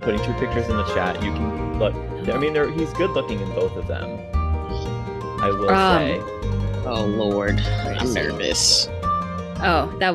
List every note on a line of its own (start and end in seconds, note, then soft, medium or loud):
0.00 0.14 D#4 soft
0.00 0.14 G#4 soft
0.00 0.16 C5 medium
0.00 0.14 C5 medium
0.00 0.15 F5 loud
0.16 0.39 A#1 loud
0.16 0.52 A#3 medium
0.16 0.65 F4 medium
0.16 0.70 A#4 loud
0.37 0.53 A#4 soft
0.37 0.54 C5 soft
0.37 0.54 D5 soft
0.51 0.63 F2 medium
0.51 0.82 A#4 soft
0.51 0.82 C5 soft
0.51 0.82 D5 medium
0.69 1.03 F2 loud
0.69 1.04 F3 medium
0.69 0.87 A#4 medium
0.69 0.87 D5 medium
0.87 1.03 G#4 medium
0.87 1.04 A#4 medium
0.87 1.04 C5 soft
0.87 1.04 C5 medium
0.87 1.04 D5 medium
1.04 1.14 G4 medium
1.04 1.18 A#4 soft
1.04 1.16 A#4 medium
1.04 1.18 C5 soft
1.04 1.19 D5 soft
1.11 1.19 D4 soft
1.11 1.21 F4 medium
1.21 1.44 D#2 loud
1.21 1.56 D#3 medium
1.21 1.88 A#3 medium
1.21 1.88 D#4 medium
1.40 1.56 D#4 soft
1.40 1.56 G4 soft
1.40 1.57 A#4 soft
1.56 1.67 A#1 medium
1.56 1.85 D#4 soft
1.56 1.85 G4 soft
1.56 1.86 A#4 medium
1.74 2.08 A#1 loud
1.74 2.09 A#3 medium
1.93 2.08 D#4 medium
1.93 2.09 G4 soft
1.93 2.09 A#4 medium
2.09 2.23 D#4 soft
2.09 2.23 G4 soft
2.09 2.24 A#4 soft
2.24 2.49 D#2 medium
2.24 2.61 D#3 soft
2.24 2.31 G4 medium
2.32 2.39 G4 medium
2.41 2.46 G4 medium
2.46 2.62 D#4 soft
2.46 2.63 G4 soft
2.46 2.54 G4 soft
2.46 2.63 A#4 soft
2.55 2.62 G4 medium
2.61 2.72 A#1 medium
2.61 2.91 D#4 soft
2.61 2.71 G4 soft
2.61 2.91 G4 soft
2.61 2.91 A#4 soft
2.78 3.12 A#1 medium
2.78 3.13 A#3 medium
2.78 2.83 A#4 medium
2.95 3.14 D#4 soft
2.95 3.14 G4 soft
2.95 3.15 A#4 medium
2.95 3.27 C5 medium
3.15 3.28 D#4 soft
3.15 3.28 G4 soft
3.15 3.29 A#4 soft
3.29 3.53 A#1 medium
3.29 3.65 A#3 medium
3.29 3.37 A#4 medium
3.38 3.45 A#4 medium
3.46 3.64 F4 soft
3.46 3.52 A#4 medium
3.50 3.65 A#4 soft
3.50 3.59 A#4 soft
3.50 3.66 D5 soft
3.61 3.67 A#4 medium
3.65 3.76 F2 medium
3.65 3.93 F4 soft
3.65 3.93 A#4 soft
3.65 3.74 A#4 soft
3.65 3.94 D5 soft
3.82 4.15 F2 medium
3.82 4.16 F3 medium
4.01 4.16 F4 medium
4.01 4.17 A#4 soft
4.01 4.17 D5 soft
4.17 4.30 F4 soft
4.17 4.31 A#4 soft
4.17 4.31 D5 soft
4.33 4.56 D#2 medium
4.33 4.68 D#3 soft
4.33 4.87 G4 medium
4.53 4.68 D#4 soft
4.53 4.68 G4 soft
4.53 4.69 A#4 soft
4.69 4.80 A#1 medium
4.69 4.97 D#4 soft
4.69 4.97 G4 soft
4.69 4.98 A#4 soft
4.85 5.19 A#1 medium
4.85 5.21 A#3 medium
4.85 5.18 A#4 medium
5.06 5.21 D#4 soft
5.06 5.21 G4 soft
5.06 5.22 A#4 medium
5.21 5.35 D#4 soft
5.21 5.35 G4 soft
5.21 5.36 A#4 soft
5.21 5.36 C5 medium
5.37 5.60 G#1 medium
5.37 5.73 G#3 soft
5.37 5.44 D5 medium
5.45 5.52 D5 medium
5.53 5.73 D#4 soft
5.53 5.60 D5 medium
5.58 5.73 G#4 soft
5.58 5.74 C5 soft
5.58 5.67 D5 medium
5.68 5.75 D5 medium
5.72 5.84 D#2 medium
5.72 6.02 D#4 soft
5.72 6.02 G#4 soft
5.72 6.03 C5 soft
5.77 5.83 D5 medium
5.89 6.24 D#2 medium
5.89 6.25 D#3 medium
5.89 5.97 C5 medium
5.99 6.06 C5 medium
6.07 6.25 D#4 soft
6.07 6.26 G#4 soft
6.07 6.13 C5 soft
6.07 6.25 C5 medium
6.15 6.20 C5 soft
6.21 6.27 C5 medium
6.26 6.40 D#4 soft
6.26 6.40 G#4 soft
6.26 6.40 C5 soft
6.26 6.35 C5 medium
6.42 6.65 G1 medium
6.42 6.78 G3 medium
6.42 6.50 A#4 medium
6.52 6.58 A#4 medium
6.60 6.75 D#4 soft
6.60 6.76 G4 soft
6.60 6.66 A#4 medium
6.60 6.76 C#5 soft
6.67 6.72 A#4 soft
6.74 6.89 A#1 medium
6.74 7.06 D#4 soft
6.74 7.06 G4 soft
6.74 6.80 A#4 medium
6.74 7.06 C#5 soft
6.83 6.89 A#4 medium
6.94 7.29 A#1 medium
6.94 7.29 G3 medium
6.94 7.29 C#5 medium
7.13 7.28 D#4 soft
7.13 7.29 G4 soft
7.13 7.30 C#5 soft
7.29 7.43 D#4 soft
7.29 7.44 G4 soft
7.29 7.44 C#5 soft
7.29 7.47 D#5 medium
7.47 7.70 G#1 loud
7.47 7.82 G#3 medium
7.47 7.55 F5 medium
7.57 7.64 F5 medium
7.65 7.81 D#4 soft
7.65 7.81 G#4 soft
7.65 7.82 C5 soft
7.65 7.71 F5 medium
7.72 7.77 F5 medium
7.78 7.93 D#2 medium
7.78 8.10 D#4 soft
7.78 8.10 G#4 soft
7.78 7.84 F5 medium
7.83 8.11 C5 soft
7.83 7.92 F5 medium
7.99 8.33 D#2 medium
7.99 8.34 D#3 medium
7.99 8.06 D#5 medium
8.08 8.15 D#5 medium
8.16 8.32 D#4 soft
8.16 8.33 G#4 soft
8.16 8.33 C5 medium
8.16 8.21 D#5 medium
8.22 8.28 D#5 medium
8.29 8.47 D#4 soft
8.29 8.35 D#5 medium
8.34 8.47 G#4 soft
8.34 8.48 C5 soft
8.34 8.43 D#5 medium
8.51 8.73 A#1 medium
8.51 8.85 A#3 medium
8.51 8.59 A#4 medium
8.60 8.66 A#4 medium
8.68 8.73 A#4 medium
8.68 8.85 A#4 soft
8.68 8.86 C5 soft
8.68 8.86 D5 soft
8.75 8.81 A#4 medium
8.82 8.87 A#4 medium
8.82 9.14 A#4 soft
8.87 8.98 F2 medium
8.87 8.95 A#4 medium
8.87 9.14 C5 soft
8.87 9.15 D5 soft
9.02 9.37 F2 loud
9.02 9.37 F3 medium
9.02 9.20 D5 medium
9.21 9.37 A#4 soft
9.21 9.37 C5 soft
9.21 9.37 C5 medium
9.21 9.37 D5 medium
9.38 9.51 A#4 soft
9.38 9.54 A#4 medium
9.38 9.52 C5 soft
9.38 9.52 D5 soft
9.55 9.79 D#2 medium
9.55 9.90 D#3 soft
9.55 10.02 D#5 medium
9.74 9.90 D#4 soft
9.74 9.90 G4 soft
9.74 9.91 A#4 soft
9.91 10.02 A#1 medium
9.91 10.02 D#4 soft
9.91 10.02 G4 soft
9.91 10.02 A#4 soft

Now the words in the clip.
putting two pictures in the chat. You can look. I Oh. mean, they're, he's good looking in both of them. I will Um, say. Oh Lord, I'm nervous. Oh, that